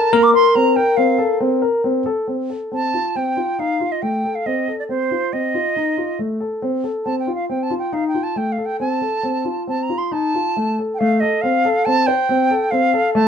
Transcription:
Already playing: A4 A5
0.13 A#3 A#4 A#5
0.23 D6
0.34 A#4 C6
0.55 C4 A#5
0.76 A#4 G5
0.97 C4 F5
1.18 A4
1.40 C4
1.62 A#4
1.84 C4
2.06 A4
2.28 C4
2.50 A4
2.72 C4 A5
2.94 F4
3.15 C4 G5
3.37 F4
3.59 D#4 F5
3.80 F4
3.92 D#5
4.02 A3 G5
4.24 A4
4.35 F5
4.46 C4 D#5
4.68 A4
4.79 D5
4.89 C4 C5
5.11 F4
5.33 C4 D#5
5.54 F4
5.76 D#4
5.97 F4
6.19 A3
6.40 A4
6.62 C4
6.84 A4
7.05 C4 A5
7.19 G5
7.27 F4
7.35 F5
7.49 C4 G5
7.63 A5
7.70 F4
7.79 G5
7.92 D#4 F5
8.08 G5
8.14 F4
8.23 A5
8.36 A3 G5
8.52 F5
8.58 A4
8.66 G5
8.80 C4 A5
9.01 A4
9.23 C4
9.45 F4
9.67 C4 A5
9.83 A#5
9.89 F4
9.98 C6
10.11 D#4 A5
10.35 F4
10.57 A3
10.79 A4
10.94 G5
10.99 A3 F5
11.20 A4 D#5
11.42 C4 F5
11.65 A4
11.85 C4 A5
12.07 C5 G5
12.29 C4
12.51 A4
12.71 C4 F5
12.93 A4
13.14 A3 A5

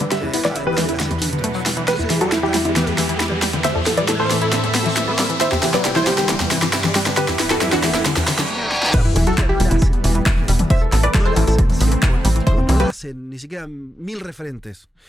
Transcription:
Already playing: G2 G3 D4 B4 D5, riser
0.00 D3, closed hi-hat, mid tom
0.11 E2 D3 E3 B3 G4 E5, snare, closed hi-hat
0.22 E2 E4
0.34 B3 E4, open hi-hat
0.45 E3 B4 D5, snare, closed hi-hat
0.56 E4, closed hi-hat
0.67 E3 G4 B4
0.78 E3 E4, snare, open hi-hat
0.89 E4, closed hi-hat
1.00 B2 D3 F#3 D4 F#5, snare, closed hi-hat
1.11 E2, closed hi-hat, mid tom
1.22 E3, open hi-hat
1.33 D3, closed hi-hat
1.44 A3, closed hi-hat
1.55 F#3
1.66 E3, snare, open hi-hat
1.77 E3, closed hi-hat
1.88 E2 E3 B3 G4 B4, snare, closed hi-hat
1.99 E2 E4
2.10 E3 E4, snare, open hi-hat
2.21 F#3 F#4 A4, closed hi-hat
2.32 E4, snare, closed hi-hat
2.43 E3 E4 G4
2.54 G3 E4, snare, open hi-hat
2.65 D3 E4, closed hi-hat
2.76 E3, snare, closed hi-hat
2.87 E2, closed hi-hat
2.98 E3, snare, open hi-hat
3.09 E3, closed hi-hat
3.20 E4, snare, closed hi-hat
3.31 E3
3.42 G3, snare, open hi-hat
3.53 D3, closed hi-hat, mid tom
3.64 A2 D3 C4 A4 C5 E5, snare, closed hi-hat
3.75 E2 A4
3.86 B3 A4, snare, open hi-hat
3.97 E3 B4 D5, closed hi-hat
4.08 E4 A4, snare, closed hi-hat
4.19 E3 A4 C5
4.30 E3 A4, snare, open hi-hat
4.41 E4 A4, closed hi-hat
4.53 D3, snare, closed hi-hat
4.64 E2, closed hi-hat, mid tom
4.75 B3, snare, open hi-hat
4.86 E3, closed hi-hat
4.97 E4, snare, closed hi-hat
5.08 B3
5.19 G3, snare, open hi-hat
5.30 E3, closed hi-hat
5.41 C3 E3 G3 E4 C5 E5 G5, snare, closed hi-hat
5.52 E2 G4, snare
5.63 E3 G4, snare, open hi-hat
5.74 F#3 B4 D5, snare, closed hi-hat
5.85 E4 G4, snare, closed hi-hat
5.96 E3 E4 C5, snare
6.07 G3 G4, snare, open hi-hat
6.18 D3 G4, snare, closed hi-hat
6.29 G2 E3 D4 B4 D5, snare, closed hi-hat
6.40 E2, snare, closed hi-hat
6.51 E3, snare, open hi-hat
6.62 E3, snare, closed hi-hat
6.73 E4, snare, closed hi-hat
6.84 E3, snare
6.95 G3, snare, open hi-hat
7.06 D3, snare, closed hi-hat, mid tom
7.17 E2 D3 E3 B3 G4 B4, snare, closed hi-hat
7.28 E2 E4, snare, closed hi-hat
7.39 B3 E4, snare, open hi-hat
7.50 E3 F#4 A4, snare, closed hi-hat
7.61 E4, snare, closed hi-hat, mid tom
7.72 E3 D4 F#4, snare, closed hi-hat
7.83 E3 E4, snare, open hi-hat
7.94 E4, snare, closed hi-hat
8.06 D3, snare, closed hi-hat, reverse cymbal
8.17 E2, snare, closed hi-hat, mid tom
8.28 D3, snare, open hi-hat
8.39 D3, snare, closed hi-hat
8.72 snare
8.83 snare
8.94 E3 G3 B3 G4 B4, kick, closed hi-hat, crash, sub drop
9.05 E2 E4
9.16 E1 E3 E4, open hi-hat
9.27 F#3 F#4 A4, closed hi-hat
9.38 E4, kick, clap, closed hi-hat
9.49 E3 E4 G4
9.60 E1 G3 E4, open hi-hat
9.71 E1 D3 E4, closed hi-hat
9.82 E3, kick, closed hi-hat
9.93 E2, closed hi-hat
10.04 E1 E3, open hi-hat
10.15 E3, closed hi-hat
10.26 E4, kick, clap, closed hi-hat
10.37 E3
10.48 E1 G3, open hi-hat
10.59 D3, closed hi-hat, mid tom
10.70 D3 A3 C4 C5 E5, kick, closed hi-hat
10.81 E2 A4
10.92 A1 B3 A4, clap, open hi-hat
11.03 E3 B4 D5, closed hi-hat
11.14 E4 A4, kick, clap, closed hi-hat
11.25 E3 A4 C5
11.36 A1 E3 A4, open hi-hat
11.47 A1 E4 A4, closed hi-hat
11.58 D3, kick, closed hi-hat
11.69 E2, closed hi-hat, mid tom
11.81 A1 B3, open hi-hat
11.92 E3, closed hi-hat
12.03 E4, kick, clap, closed hi-hat
12.14 B3
12.25 A1 G3, open hi-hat
12.36 E3, closed hi-hat
12.47 E3 G3 E4 C5, kick, closed hi-hat
12.58 E2 C4
12.69 C2 E3 C4, open hi-hat
12.80 F#3 G4 B4, closed hi-hat

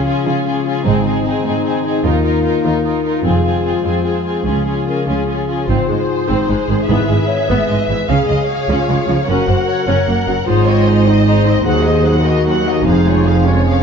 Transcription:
Already playing: C#3 F3 G#3 C#4 F4
0.06 C#4 F4 G#4
0.26 C#3 C#4 F4 G#4
0.45 C#4 F4 G#4
0.66 C#4 F4 G#4
0.85 G#1 G#2 C4 D#4 G#4
1.03 D#3 C4 D#4 G#4
1.24 C4 D#4 G#4
1.44 G#2 C4 D#4 G#4
1.64 C4 D#4 G#4
1.85 C4 D#4 G#4
2.03 D#2 D#3 A#3 D#4 F4 A#4
2.23 A#3 D#4 F4 A#4
2.43 D#4 F4 A#4
2.63 D#2 D#4 F4 A#4
2.84 D#4 F4 A#4
3.03 D#4 F4 A#4
3.23 F1 F2 F3 G#3 C4 F4 G#4
3.43 G#3 C4 F4 G#4
3.63 C4 F4 G#4
3.84 F2 C4 F4 G#4
4.04 C4 F4 G#4
4.25 C4 F4 G#4
4.45 C#2 C#3 C#4 F4 G#4
4.66 G#3 C#4 F4 G#4
4.86 C#4 F4 G#4 A#4
5.07 C#2 C#4 F4 G#4
5.28 C#4 F4 G#4
5.48 C#4 F4 G#4
5.68 G#1 G#2 C4 F4 G#4 C5
5.89 G#1 G#2 G#3 G#4
6.09 F#4
6.28 G#1 G#2 C4 D#4 G#4 C5
6.49 G#1 G#2 G#3 D#4
6.68 G#1 G#2 D#3 C4 D#4
6.88 G#1 G#2 B3 E4 B4 E5
7.08 G#1 G#2 G#3 G#4
7.27 F#4 C#5
7.49 G#1 G#2 B3 G#4 B4 E5
7.69 G#1 G#2 G#3 E4 D#5
7.88 G#1 G#2 E3 B3 E5
8.08 C#2 C#3 C#4 G#4 F5
8.29 C#2 C#3 G#3 G#4 D#5
8.49 F#4 C#5
8.69 C#2 C#3 C#4 F4 G#4
8.88 C#2 C#3 G#3 F4
9.08 C#2 C#3 F3 C#4 F4
9.28 F#1 F#2 C#4 F#4 A#4 F#5
9.48 F#1 F#2 A#3 A#4 C5
9.67 G#4 C#5
9.86 F#1 F#2 C#4 A#4 C#5
10.07 F#1 F#2 A#3 F#4
10.26 F#1 F#2 F#3 C#4
10.45 G#1 G#2 D#4 F4 G#4 C5
10.65 C4 G#4 C5 C#5 D#5
10.85 D#4 F#4 G#4 C5 D#5
11.06 C4 D#4 G#4 C5 D#5
11.25 D#4 G#4 C5
11.46 C4 D#4 C5 D#5
11.65 D#2 D#3 F#3 F#4 G#4 C5 F#5
11.86 A#3 D#4 A#4 D#5
12.05 F#3 F#4 G#4 F#5
12.23 A#3 D#4 F#4 A#4 D#5
12.46 F#3 F#4 F#5
12.65 A#3 D#4 D#5
12.84 F1 F2 F3 D#4 G#4 F5
13.06 G#3 F4 G#4 C#5
13.26 F3 F#4 G#4 F5
13.46 G#3 C#4 F4 G#4 C#5
13.67 F3 C#4 G#4 F5

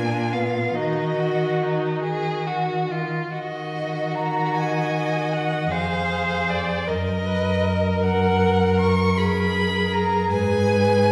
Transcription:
Already playing: A#2 D4 F4 G#5
0.33 B3 F5
0.76 D#3 D#4 F#4 D#5
1.20 F#4
1.63 D#4
2.04 G#4
2.47 F#4
2.91 F4
3.33 D#3 F#4 D#5
4.15 A#5
4.55 D#5 G#5
5.33 F#5
5.71 F2 G#4 C5 F5
6.50 D5
6.88 F#2 A#4 D#5
7.27 B4
7.66 A#4
8.04 F#5
8.80 C#6
9.17 G#4 B5
9.93 A#5
10.31 G#2 B4 G#5

